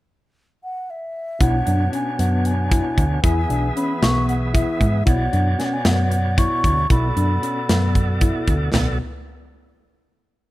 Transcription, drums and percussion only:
1.41 kick, closed hi-hat
1.67 closed hi-hat
1.93 closed hi-hat
2.19 closed hi-hat
2.45 closed hi-hat
2.72 kick, closed hi-hat
2.98 kick, closed hi-hat
3.24 kick, closed hi-hat
3.50 closed hi-hat
3.77 closed hi-hat
4.03 snare, closed hi-hat
4.29 closed hi-hat
4.55 kick, closed hi-hat
4.81 kick, closed hi-hat
5.07 kick, closed hi-hat
5.33 closed hi-hat
5.60 snare, closed hi-hat
5.85 snare, closed hi-hat
6.12 closed hi-hat
6.38 kick, closed hi-hat
6.64 kick, closed hi-hat
6.90 kick, closed hi-hat
7.17 closed hi-hat
7.43 closed hi-hat
7.69 snare, closed hi-hat
7.95 kick, closed hi-hat
8.21 kick, closed hi-hat
8.47 kick, closed hi-hat
8.74 snare, floor tom, crash

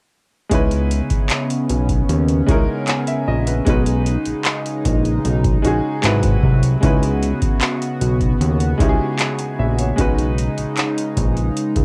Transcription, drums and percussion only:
0.51 kick, closed hi-hat
0.71 closed hi-hat
0.91 closed hi-hat
1.10 kick, closed hi-hat
1.30 clap, closed hi-hat
1.50 closed hi-hat
1.70 closed hi-hat
1.89 kick, closed hi-hat
2.09 closed hi-hat
2.29 closed hi-hat
2.48 kick, closed hi-hat
2.88 clap, closed hi-hat
3.07 closed hi-hat
3.47 closed hi-hat
3.67 kick, closed hi-hat
3.86 closed hi-hat
4.06 closed hi-hat
4.26 closed hi-hat
4.45 clap, closed hi-hat
4.66 closed hi-hat
4.85 kick, closed hi-hat
5.05 closed hi-hat
5.25 closed hi-hat
5.44 kick, closed hi-hat
5.65 closed hi-hat
6.03 clap, closed hi-hat
6.23 kick, closed hi-hat
6.43 kick
6.63 closed hi-hat
6.83 kick, closed hi-hat
7.03 closed hi-hat
7.22 closed hi-hat
7.42 kick, closed hi-hat
7.61 clap, closed hi-hat
7.82 closed hi-hat
8.01 closed hi-hat
8.21 kick, closed hi-hat
8.41 closed hi-hat
8.60 closed hi-hat
8.80 kick, closed hi-hat
9.19 clap, closed hi-hat
9.39 closed hi-hat
9.79 closed hi-hat
9.98 kick, closed hi-hat
10.18 closed hi-hat
10.38 closed hi-hat
10.58 closed hi-hat
10.77 clap, closed hi-hat
10.98 closed hi-hat
11.17 kick, closed hi-hat
11.37 closed hi-hat
11.57 closed hi-hat
11.76 kick, closed hi-hat

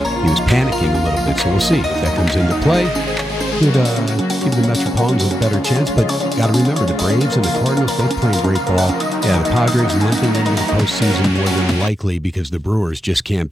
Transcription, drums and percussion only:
0.05 tambourine
0.28 tambourine
0.39 tambourine
0.49 clap, tambourine
0.72 tambourine
0.83 tambourine
0.94 tambourine, high conga
1.05 tambourine
1.16 tambourine
1.28 tambourine, high conga
1.39 clap, tambourine
1.61 tambourine
1.72 tambourine, high conga
1.84 tambourine
1.94 tambourine
2.06 tambourine
2.18 tambourine
2.29 clap, tambourine
2.40 tambourine, high conga
2.51 tambourine
2.62 tambourine
2.74 tambourine
2.85 tambourine
2.95 tambourine, high conga
3.07 tambourine
3.18 clap, tambourine
3.29 tambourine
3.40 tambourine, high conga
3.52 tambourine
3.63 closed hi-hat, tambourine
3.74 closed hi-hat
3.85 open hi-hat, tambourine
3.96 closed hi-hat, tambourine
4.07 closed hi-hat, tambourine
4.19 closed hi-hat, high conga
4.30 open hi-hat, tambourine
4.41 closed hi-hat, tambourine
4.52 closed hi-hat, tambourine, high conga
4.63 closed hi-hat, tambourine
4.75 open hi-hat, tambourine
4.80 closed hi-hat
4.86 closed hi-hat, tambourine, high conga
4.97 closed hi-hat, tambourine
5.08 closed hi-hat
5.20 open hi-hat, tambourine
5.31 closed hi-hat, tambourine, high conga
5.42 closed hi-hat, tambourine
5.53 closed hi-hat
5.64 open hi-hat, tambourine
5.75 closed hi-hat, tambourine
5.87 closed hi-hat, tambourine
5.98 closed hi-hat
6.09 open hi-hat, tambourine
6.20 closed hi-hat, tambourine
6.32 closed hi-hat, tambourine
6.43 closed hi-hat, tambourine
6.54 open hi-hat, tambourine, high conga
6.60 closed hi-hat
6.65 closed hi-hat, tambourine
6.76 closed hi-hat, tambourine
6.88 closed hi-hat
6.99 open hi-hat, tambourine
7.10 closed hi-hat, tambourine
7.20 closed hi-hat, tambourine
7.32 closed hi-hat
7.43 open hi-hat, tambourine
7.55 closed hi-hat, tambourine
7.66 closed hi-hat, tambourine
7.77 closed hi-hat, high conga
7.88 open hi-hat, tambourine
7.99 closed hi-hat, tambourine
8.11 closed hi-hat, tambourine, high conga
8.22 closed hi-hat, tambourine
8.33 open hi-hat, tambourine
8.39 closed hi-hat
8.44 closed hi-hat, tambourine, high conga
8.55 closed hi-hat, tambourine
8.67 closed hi-hat
8.78 open hi-hat, tambourine
8.89 closed hi-hat, tambourine, high conga
9.00 closed hi-hat, tambourine
9.12 closed hi-hat, tambourine
9.22 open hi-hat, tambourine
9.34 closed hi-hat, tambourine
9.45 closed hi-hat, tambourine
9.56 closed hi-hat
9.67 open hi-hat, tambourine
9.78 closed hi-hat, tambourine
9.90 closed hi-hat, tambourine
10.00 closed hi-hat, tambourine
10.12 open hi-hat, tambourine, high conga
10.18 closed hi-hat
10.23 closed hi-hat, tambourine
10.35 closed hi-hat, tambourine
10.46 closed hi-hat, tambourine
10.57 open hi-hat, tambourine
10.68 closed hi-hat, tambourine
10.79 kick, snare, closed hi-hat, tambourine
10.91 closed hi-hat
11.02 open hi-hat, tambourine
11.13 closed hi-hat, tambourine
11.24 kick, snare, closed hi-hat, tambourine
11.36 closed hi-hat, high conga
11.46 open hi-hat, tambourine
11.57 closed hi-hat, tambourine
11.69 kick, snare, closed hi-hat, tambourine, high conga
11.80 closed hi-hat, tambourine

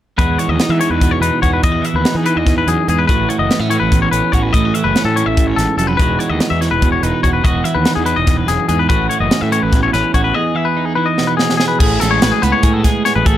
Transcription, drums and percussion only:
0.19 kick, closed hi-hat
0.39 closed hi-hat
0.60 snare, closed hi-hat
0.81 closed hi-hat
1.01 kick, closed hi-hat
1.23 closed hi-hat
1.43 kick, closed hi-hat
1.63 kick, closed hi-hat
1.85 closed hi-hat
2.05 snare, closed hi-hat
2.26 closed hi-hat
2.47 kick, snare, closed hi-hat
2.68 closed hi-hat
2.88 closed hi-hat
3.09 kick, closed hi-hat
3.30 closed hi-hat
3.51 snare, closed hi-hat
3.71 closed hi-hat
3.92 kick, closed hi-hat
4.13 closed hi-hat
4.33 kick, closed hi-hat
4.54 kick, closed hi-hat
4.75 closed hi-hat
4.96 snare, closed hi-hat
5.17 closed hi-hat
5.37 kick, closed hi-hat
5.58 snare, closed hi-hat
5.79 closed hi-hat
6.00 kick, closed hi-hat
6.20 closed hi-hat
6.40 snare, closed hi-hat
6.62 snare, closed hi-hat
6.82 kick, closed hi-hat
7.03 closed hi-hat
7.24 kick, closed hi-hat
7.45 kick, closed hi-hat
7.65 closed hi-hat
7.85 snare, closed hi-hat
8.06 closed hi-hat
8.27 kick, snare, closed hi-hat
8.48 snare, closed hi-hat
8.69 closed hi-hat
8.90 kick, closed hi-hat
9.11 closed hi-hat
9.31 snare, closed hi-hat
9.52 closed hi-hat
9.72 kick, snare, closed hi-hat
9.94 snare, closed hi-hat
10.14 kick, closed hi-hat
11.18 snare
11.39 snare
11.50 snare
11.60 snare
11.80 kick, crash
12.01 snare, closed hi-hat
12.22 snare, closed hi-hat
12.43 closed hi-hat
12.63 kick, closed hi-hat
12.84 kick, snare, closed hi-hat
13.06 snare, closed hi-hat
13.26 kick, closed hi-hat

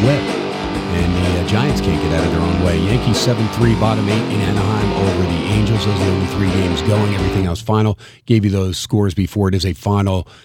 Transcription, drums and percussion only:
0.03 open hi-hat, shaker
0.27 snare, open hi-hat, shaker
0.51 snare, open hi-hat, shaker
0.63 kick
0.74 kick, open hi-hat, shaker
0.98 kick, open hi-hat, shaker
1.12 snare
1.22 snare, open hi-hat, shaker
1.45 open hi-hat, shaker
1.68 kick, open hi-hat, shaker
1.93 open hi-hat, shaker
2.17 snare, open hi-hat, shaker
2.41 open hi-hat, shaker
2.54 kick
2.65 kick, open hi-hat, shaker
2.89 kick, open hi-hat, shaker
3.13 snare, open hi-hat, shaker
3.37 open hi-hat, shaker
3.61 kick, open hi-hat, shaker
3.85 open hi-hat, shaker
4.09 snare, open hi-hat, shaker
4.32 open hi-hat
4.45 kick
4.56 kick, open hi-hat, shaker
4.79 kick, open hi-hat, shaker
4.94 snare
5.04 snare, open hi-hat, shaker
5.29 open hi-hat, shaker
5.52 kick, open hi-hat, shaker
5.75 open hi-hat, shaker
5.99 snare, open hi-hat, shaker
6.24 snare, open hi-hat, shaker
6.35 kick
6.46 kick, snare, shaker
6.60 snare
6.70 shaker
6.83 high tom
6.94 mid tom, shaker
7.18 kick, crash, shaker

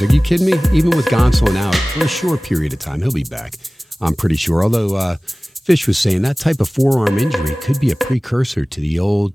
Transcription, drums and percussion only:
0.10 kick, shaker
0.25 shaker
0.37 open hi-hat, shaker
0.52 cross-stick, shaker
0.64 kick, shaker
0.79 shaker
0.92 cross-stick, open hi-hat, shaker
1.07 cross-stick, shaker
1.19 kick, shaker
1.34 kick, shaker
1.46 cross-stick, open hi-hat, shaker
1.62 shaker
1.74 kick, clap, shaker
1.89 shaker
2.01 cross-stick, open hi-hat, shaker
2.16 shaker
2.28 shaker
2.44 shaker
2.55 shaker
2.70 shaker
2.82 shaker
3.10 shaker
3.25 shaker
3.38 shaker
3.52 shaker
3.64 shaker
3.80 shaker
3.92 shaker
4.07 shaker
4.19 shaker
4.34 shaker
4.46 shaker
4.62 shaker
4.73 shaker
4.89 shaker
5.00 shaker
5.28 shaker
5.43 shaker
5.56 shaker
5.71 shaker
5.83 shaker
5.98 shaker
6.10 shaker
6.25 shaker
6.37 shaker
6.53 shaker
6.64 shaker
6.80 shaker
6.92 shaker
7.07 cross-stick, shaker
7.19 shaker
7.34 cross-stick
7.46 shaker
7.61 shaker
7.74 shaker
7.89 shaker
8.01 cross-stick, shaker

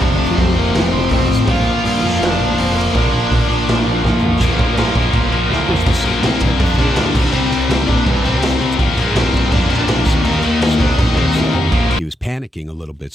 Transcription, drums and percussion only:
0.02 kick, open hi-hat
0.38 kick, open hi-hat
0.75 snare, open hi-hat
1.11 kick, open hi-hat
1.47 kick, open hi-hat
1.85 open hi-hat
2.22 snare, open hi-hat
2.58 open hi-hat
2.95 kick, open hi-hat
3.32 kick, open hi-hat
3.68 snare, open hi-hat
4.05 kick, snare
4.23 floor tom
4.41 kick, crash
4.59 kick, crash
4.77 snare, crash
4.95 kick, crash
5.13 kick, crash
5.32 crash
5.52 snare
5.69 floor tom
5.86 kick, crash
6.05 crash
6.23 snare, crash
6.42 kick, crash
6.60 kick, crash
6.78 crash
6.96 snare, crash
7.15 kick, crash
7.33 crash
7.52 crash
7.70 snare, crash
7.88 kick, crash
8.06 kick, crash
8.26 crash
8.42 snare, crash
8.62 crash
8.79 kick, crash
8.97 crash
9.16 snare, crash
9.34 kick, crash
9.52 kick, crash
9.70 crash
9.88 snare, crash
10.07 kick, crash
10.25 crash
10.43 crash
10.62 snare, crash
10.80 kick, crash
10.99 kick, crash
11.17 crash
11.36 snare
11.53 floor tom
11.72 kick, splash, crash
11.91 crash

